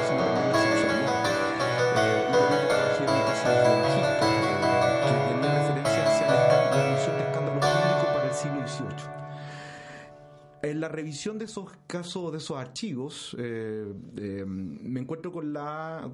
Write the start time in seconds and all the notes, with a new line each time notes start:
Already playing: C#4 E5
0.19 F#2
0.36 G#2
0.54 A2 E4 C#5
0.71 D4
0.89 C#4
1.07 B3
1.24 G2 D4 D5
1.60 B2 C#4
1.78 B3
1.96 A2 A3 F#5
2.33 G2 B3
2.51 C#4
2.70 G#2 D4 F5
3.08 A2 E4
3.27 C#4
3.45 B2 D4
3.65 E4
3.83 C#3
4.03 D4
4.22 A2 E4 F#5
4.42 F#4
4.62 B2 E4
4.82 D4
5.02 C#3
5.43 D3
5.85 A2 C#4 E5
6.06 E4
6.28 B2 D4
6.50 C#4
6.72 C#3 E5
7.62 D3 A3 D4 F#4 D5